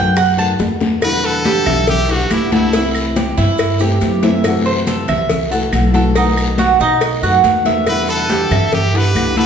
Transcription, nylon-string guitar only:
Already playing: D#3 A3 B3 F#4
0.16 muted nylon-string guitar stroke
0.37 D#3 A3 B3 F#4
0.58 D#3 A3 B3 F#4
1.01 B2 D3 G3 B3 E4
1.87 muted nylon-string guitar stroke
2.08 D3 G3 B3 E4
2.30 D3 G3 B3 E4
2.51 D3 G3 B3 E4
2.73 C3 E3 A3 C4 E4
3.58 muted nylon-string guitar stroke
3.80 E3 A3 C4 E4
4.01 E3 A3 C4 E4
4.22 E3 A3 C4 E4
4.44 C3 E3 A3 E4 F#4
5.30 muted nylon-string guitar stroke
5.51 E3 A3 E4 F#4
5.72 E3 A3 E4 F#4
5.94 E3 A3 E4 F#4
6.15 B2 D#3 A3 B3 F#4
7.01 muted nylon-string guitar stroke
7.23 D#3 A3 B3 F#4
7.44 D#3 A3 B3 F#4
7.65 D#3 A3 B3 F#4
7.86 B2 D3 G3 B3 E4
8.72 muted nylon-string guitar stroke
8.94 D3 G3 B3 E4
9.15 D3 G3 B3 E4
9.36 D3 G3 B3 E4

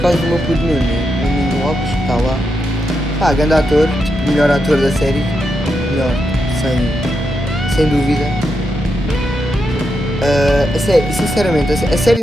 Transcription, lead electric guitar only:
Already playing: B4
0.10 D5
0.54 E5
1.23 F#5
3.57 F#5
3.91 D5
4.00 E5
4.70 D5
4.97 E5
5.41 D5
5.65 B4
6.10 E5
6.78 D5
7.03 E5
7.48 F#5
9.09 B4
9.54 A4
10.23 B4
10.49 D5
10.93 F#5
11.88 D5

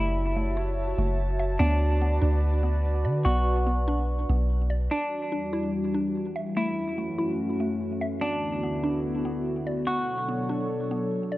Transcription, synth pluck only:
Already playing: A3
0.36 A3
0.57 E4
0.98 A3
1.39 E5
1.60 B3
2.02 B3
2.22 D4
2.63 B3
3.05 D5
3.26 B3
3.67 B3
3.88 D4
4.29 B3
4.70 D5
4.91 D4
5.32 D4
5.53 E4
5.94 D4
6.36 E5
6.57 A3
6.98 A3
7.18 E4
7.60 A3
8.01 E5
8.22 B3
8.63 B3
8.84 D4
9.25 B3
9.67 D5
9.88 B3
10.29 B3
10.49 D4
10.91 B3
11.32 D5

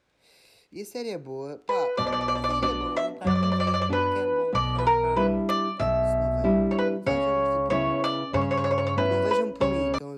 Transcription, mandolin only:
1.69 B4
1.97 D5
2.07 D5
2.12 D5
2.21 D5
2.28 D5
2.35 D5
2.44 D5
2.50 D5
2.63 D5
2.96 E5
3.27 D5
3.35 D5
3.43 D5
3.52 D5
3.60 D5
3.67 D5
3.74 D5
3.81 D5
3.93 B4
4.55 D5
4.78 B4
4.87 A#4
5.17 B4
5.49 D5
5.80 E5
6.71 C#5
6.79 B4
7.06 C#5
7.70 C#5
8.04 D5
8.34 C#5
8.41 C#5
8.51 C#5
8.57 C#5
8.64 C#5
8.71 C#5
8.78 C#5
8.87 C#5
8.98 B4
9.31 B4
9.61 C#5
9.94 D5

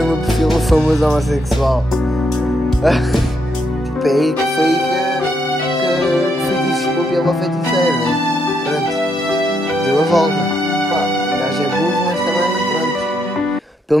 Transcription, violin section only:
Already playing: F#5
4.38 G5
5.22 F#5
5.61 E5
6.02 D5
6.43 G5
7.65 B5
8.07 A5
8.67 G5
8.87 E5
9.69 G5
10.10 F#5
11.72 A5
12.13 B5

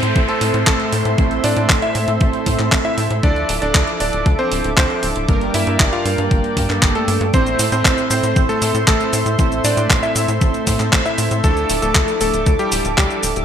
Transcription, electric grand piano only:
Already playing: C4 C5
0.29 A3 A4
0.67 A3 A4
1.44 D4 D5
1.82 E4 E5
2.85 E4 E5
3.23 D4 D5
3.62 D4 D5
4.01 D4 D5
4.39 C4 C5
4.77 C4 C5
5.54 E4 E5
5.93 F4 F5
6.95 A3 A4
7.34 C4 C5
7.72 C4 C5
8.11 C4 C5
8.49 A3 A4
8.87 A3 A4
9.64 D4 D5
10.03 E4 E5
11.06 E4 E5
11.44 A3 A4
11.82 A3 A4
12.21 A3 A4
12.59 G3 G4
12.98 G3 G4

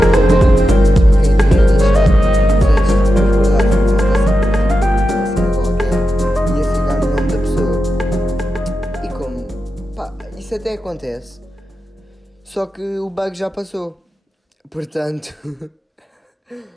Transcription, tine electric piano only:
Already playing: F3 F4 G#4 C5 D#5 F5
0.68 G3 F4 A#4 C#5
1.50 G3 F4 G#4 C5
1.58 A#4
2.88 G3 F4 A#4 C5
3.15 G3 F4 A#4 C#5
3.70 G3 F4 A#4 C#5
5.08 G3 F4 A#4 C#5
5.36 F3 F4 G#4 D#5
5.91 F3 F4 G#4 D#5
7.28 F3 F4 G#4 C5
7.56 F3 F4 G#4 C5
8.11 F3 F4 G#4 D#5
9.49 G3 F4 A#4 C#5
10.31 G3 F4 A#4 C#5
11.69 G3 F4 A#4 C#5
11.96 G3 F4 A#4 C5
12.51 G3 F4 A#4 C5
13.89 G3 F4 A#4 C#5

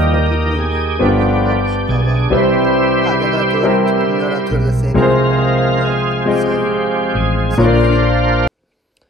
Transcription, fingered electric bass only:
Already playing: D#2
1.01 G1
1.89 B1
2.31 C2
4.51 B1
4.95 C2
7.15 A1
7.57 A#1

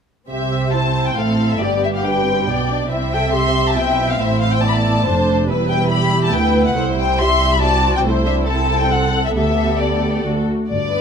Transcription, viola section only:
0.29 C4 G4
0.73 E4
1.17 C4 E4
1.60 B3 G4
2.04 D4
2.26 C4
2.47 B3 D4
2.69 D4
2.91 C4 E4
3.12 A4
3.34 C4 G4
3.77 E4
4.21 E4
4.64 B3
5.06 A3 D4
5.48 G3 E4
5.70 E4
6.33 B3
6.76 A3 E4
6.98 G3
7.19 G4
7.62 C4 F#4
8.05 A3 E4
8.26 D4
8.48 C4
8.91 A4
9.35 B3 G4
10.25 A3 F#4
10.91 B3 D4

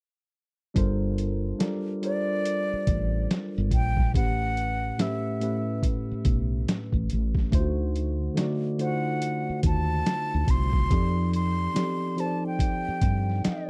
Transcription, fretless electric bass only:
0.77 G1
2.73 muted fretless electric bass stroke
2.88 A1
3.58 G1
3.72 A#1
4.15 A1
6.11 muted fretless electric bass stroke
6.26 B1
6.94 A1
7.12 A1
7.53 D2
9.49 muted fretless electric bass stroke
9.64 D#2
10.34 D2
10.48 C2
10.92 F2
12.88 muted fretless electric bass stroke
13.03 G2
13.47 muted fretless electric bass stroke

